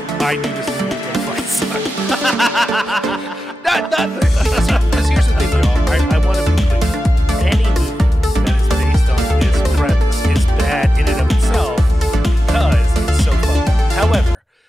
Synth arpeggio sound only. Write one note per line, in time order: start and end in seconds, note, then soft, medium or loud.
0.20 0.27 F4 medium
0.44 0.48 A#4 medium
0.67 0.74 A4 medium
0.91 0.98 G4 loud
1.15 1.21 D4 loud
1.38 1.42 A#4 medium
1.74 1.80 A4 medium
1.98 2.04 G4 medium
2.21 2.27 D4 loud
4.22 4.26 D5 medium
4.45 4.52 A4 medium
4.69 4.76 F4 loud
4.93 4.99 D4 loud
5.16 5.20 D5 medium
5.52 5.58 A4 medium
5.76 5.82 F4 medium
5.99 6.05 D4 loud
6.23 6.27 A4 medium
6.46 6.53 A4 medium
6.70 6.76 F4 medium
6.94 6.97 D4 medium
7.29 7.35 D5 medium
7.52 7.56 A4 medium
7.76 7.83 F4 medium
8.00 8.04 A#4 medium
8.23 8.30 A4 medium
8.47 8.54 G4 loud
8.71 8.77 D4 loud
8.94 8.98 A#4 medium
9.30 9.36 A4 medium
9.54 9.60 G4 medium
9.77 9.83 D4 loud
10.01 10.05 A4 medium
10.24 10.31 A4 medium
10.48 10.54 G4 medium
10.72 10.75 D4 medium
11.07 11.13 G4 medium
11.30 11.37 A4 medium
11.54 11.58 A4 medium
11.78 11.82 D5 medium
12.01 12.08 A4 medium
12.25 12.31 F4 loud
12.48 12.55 D4 loud
12.72 12.76 D5 medium
13.08 13.14 A4 medium
13.31 13.38 F4 medium
13.55 13.61 D4 loud
13.79 13.82 A4 medium
14.02 14.09 A4 medium
14.26 14.32 F4 medium